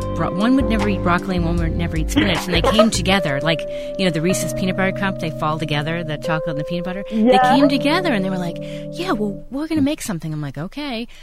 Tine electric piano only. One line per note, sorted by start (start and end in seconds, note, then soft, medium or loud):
0.00 0.40 G3 medium
0.00 0.41 D4 medium
0.00 0.41 F4 medium
0.00 0.41 C5 medium
0.60 1.67 G3 medium
0.60 1.67 D4 medium
0.60 1.68 F4 medium
0.60 1.68 C5 loud
3.13 4.33 D5 medium
4.30 6.21 C3 soft
4.30 6.21 A#3 soft
4.30 6.22 D#4 medium
4.30 6.30 D#5 loud
6.24 7.45 C5 medium
7.41 9.33 D#3 medium
7.41 9.33 G3 soft
7.41 9.33 D4 medium
7.41 8.93 D5 medium
9.76 9.87 G#2 medium
9.76 9.87 G3 soft
9.76 9.87 C4 medium